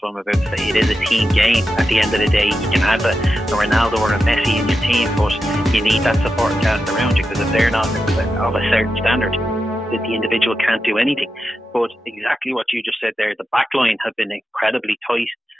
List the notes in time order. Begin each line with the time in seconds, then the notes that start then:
0.33 F#2 A3 F#4 G#4 C#5 C#6, kick, closed hi-hat, ride, shaker
0.46 A4 A5, cross-stick, closed hi-hat, mid tom
0.57 F#1 G#4 G#5, open hi-hat, ride, shaker
0.70 F#1 F#4 F#5, closed hi-hat, shaker
0.82 C#5 C#6, kick, cross-stick, snare, closed hi-hat, mid tom, ride, shaker
0.94 F#1 A4 A5, closed hi-hat
1.06 C#5 C#6, open hi-hat, ride, shaker
1.18 F#1 A4 A5, closed hi-hat, mid tom, shaker
1.30 G#4 G#5, kick, cross-stick, closed hi-hat, ride, shaker
1.43 F#4 F#5, closed hi-hat, shaker
1.54 F#1 C#5 C#6, mid tom, open hi-hat, ride, shaker
1.67 F#1 A4 A5, cross-stick, closed hi-hat, shaker
1.78 C#5 C#6, kick, snare, closed hi-hat, ride, shaker
1.91 A4 A5, closed hi-hat, mid tom, shaker
2.02 F#1 G#4 G#5, open hi-hat, ride, shaker
2.15 F#1 F#4 F#5, cross-stick, closed hi-hat, shaker
2.27 C#5 C#6, kick, closed hi-hat, mid tom, ride, shaker
2.39 A4 A5, closed hi-hat
2.51 F#1 C#5 C#6, cross-stick, open hi-hat, ride, shaker
2.64 F#1 A4 A5, closed hi-hat, mid tom, shaker
2.75 G#4 G#5, kick, snare, closed hi-hat, ride, shaker
2.88 F#1 F#4 F#5, closed hi-hat
3.00 C#5 C#6, cross-stick, mid tom, open hi-hat, ride, shaker
3.12 F#1 A4 A5, closed hi-hat, shaker
3.24 C#5 C#6, kick, closed hi-hat, ride, shaker
3.36 A4 A5, cross-stick, closed hi-hat, mid tom, shaker
3.48 F#1 G#4 G#5, open hi-hat, ride, shaker
3.60 F#1 F#4 F#5, closed hi-hat, shaker
3.72 C#5 C#6, kick, snare, closed hi-hat, mid tom, ride, shaker
3.84 A4 A5, cross-stick, closed hi-hat, shaker
3.96 F#1 C#5 C#6, open hi-hat, ride, shaker
4.08 F#1 A4 A5, closed hi-hat, mid tom, shaker
4.20 G#3 D4 B4 D5 B5, kick, cross-stick, closed hi-hat, ride, shaker
4.33 G#4 G#5, closed hi-hat
4.45 G#1 D4 G#5 G#6, mid tom, open hi-hat, ride, shaker
4.57 G#1 D5 D6, closed hi-hat, shaker
4.69 G#5 G#6, kick, cross-stick, snare, closed hi-hat, ride, shaker
4.81 G#1 D5 D6, closed hi-hat, mid tom
4.93 D4 B4 B5, open hi-hat, ride, shaker
5.05 G#1 G#4 G#5, cross-stick, closed hi-hat, shaker
5.17 G#5 G#6, kick, closed hi-hat, mid tom, ride, shaker
5.30 D5 D6, closed hi-hat, shaker
5.41 G#1 D4 G#5 G#6, open hi-hat, ride, shaker
5.53 G#1 D5 D6, cross-stick, mid tom, shaker
5.65 B4 B5, kick, snare, closed hi-hat, ride, shaker
5.78 G#4 G#5, closed hi-hat, shaker
5.90 G#1 C#4 G#5 G#6, cross-stick, mid tom, open hi-hat, ride, shaker
6.02 G#1 D5 D6, closed hi-hat, shaker
6.14 D4 E5 G#5 G#6, kick, closed hi-hat, ride, shaker
6.26 D5 D6, closed hi-hat, mid tom, shaker
6.38 G#1 D4 B4 B5, cross-stick, open hi-hat, ride, shaker
6.50 G#1 G#4 G#5, closed hi-hat, shaker
6.62 G#5 G#6, kick, snare, closed hi-hat, mid tom, ride, shaker
6.75 G#1 D5 D6, cross-stick, closed hi-hat
6.86 D4 G#5 G#6, open hi-hat, ride, shaker
6.99 G#1 D5 D6, closed hi-hat, mid tom, shaker
7.10 B4 B5, kick, closed hi-hat, ride, shaker
7.23 G#4 G#5, cross-stick, closed hi-hat, shaker
7.35 G#1 C#4 D5 D6, mid tom, open hi-hat, ride, shaker
7.47 G#1 G#5 G#6, closed hi-hat, shaker
7.59 D5 D6, kick, cross-stick, snare, closed hi-hat, ride, shaker
7.71 G#4 G#5, closed hi-hat, mid tom, shaker
7.83 G#1 A3 D6, open hi-hat, ride, shaker
7.96 G#1 B4 B5, closed hi-hat, shaker
8.07 F#1 F#2 A3 F#4 C#5 G#5 A5, snare, floor tom